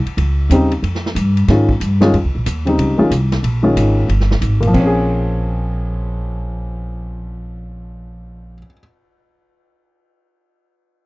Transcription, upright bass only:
0.05 muted upright bass stroke
0.17 C#2
0.49 D#2
0.82 F2
1.15 G2
1.48 G#2
1.80 G2
2.13 F2
2.24 C#2
2.35 A#1
2.46 D#2
2.78 C#2
2.99 muted upright bass stroke
3.11 C2
3.43 A#1
3.76 G#1
4.08 G1
4.41 G#1
4.74 A#1

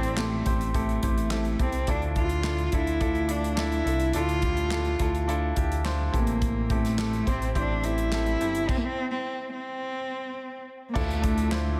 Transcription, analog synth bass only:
Already playing: A1
0.46 A1
1.03 A1
1.59 C2
1.88 D2
2.72 D2
3.01 D2
3.86 C2
4.14 D2
5.00 D2
5.57 D2
6.14 A1
7.27 A1
7.56 A1
8.41 G1
10.95 D2

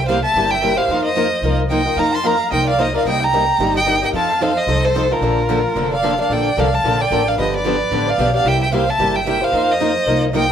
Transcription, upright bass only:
Already playing: C2
0.34 G1
0.88 F2
1.42 C2
1.96 F2
2.51 C2
3.05 C2
3.58 G1
4.13 F2
4.67 C2
5.21 A#1
5.75 F1
6.29 A#1
6.57 C2
6.84 A#1
7.11 A1
7.37 G1
7.91 A1
8.18 B1
8.44 C2
8.98 G1
9.52 F2
10.06 C2

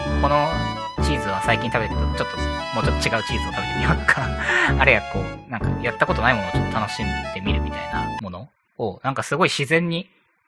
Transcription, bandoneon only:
Already playing: D5 G#5
0.30 D5 F#5
0.76 C#5 E5
0.99 A4 D5
2.13 B4 D5
2.37 D5 F#5
2.58 E5 G#5
3.15 G#5 B5
3.51 F#5 A5
3.96 E5 G#5
4.43 D5 F#5
4.67 C#5 F5
5.84 A4 C#5
6.07 C#5 E5
6.30 D5 F#5
6.87 F#5 A5
6.96 B5
7.02 F#5 A5
7.23 E5 G#5
7.71 D5 F#5
7.94 F#5 A5

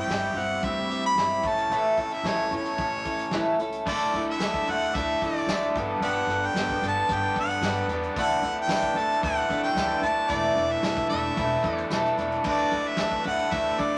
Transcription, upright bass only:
0.07 G1
0.34 G1
0.63 D2
1.16 G1
1.43 A1
1.70 A1
2.23 A1
2.51 E2
2.78 A1
3.33 C#2
3.86 D2
4.14 D2
4.39 D2
4.68 D2
4.95 D2
5.21 D3
5.47 D2
5.75 G1
6.01 G1
6.27 G1
6.54 G1
6.82 G1
7.09 G1
7.36 G2
7.61 G1
7.88 E2
8.16 D2
8.41 D2
8.68 D2
8.94 D2
9.23 D2
9.49 D3
9.75 D2
10.02 D2
10.29 E1
10.55 E1
10.83 E1
11.10 E1
11.37 E1
11.64 E2
11.90 E1
12.18 E1
12.44 D2
12.72 D2
12.99 D2
13.25 D2
13.51 D2
13.79 D3

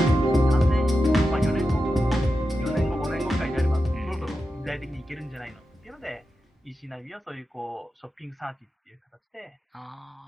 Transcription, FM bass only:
Already playing: G1
0.34 C2
1.42 G1
1.96 A#1
2.77 G1
3.58 D2
4.66 A#1
5.74 F1
6.28 G1
6.55 A#1
6.71 F1

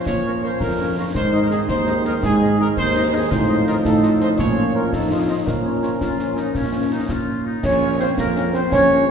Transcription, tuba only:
0.07 A#2
0.61 F2
1.15 G#2
1.69 D#2
2.23 G#2
2.77 D#2
3.31 A2
3.85 A2
4.39 A#2
4.93 F2
5.47 A#2
6.01 A#2
6.55 A#2
7.09 A#2
7.64 A#1
8.18 F2
8.72 A#1

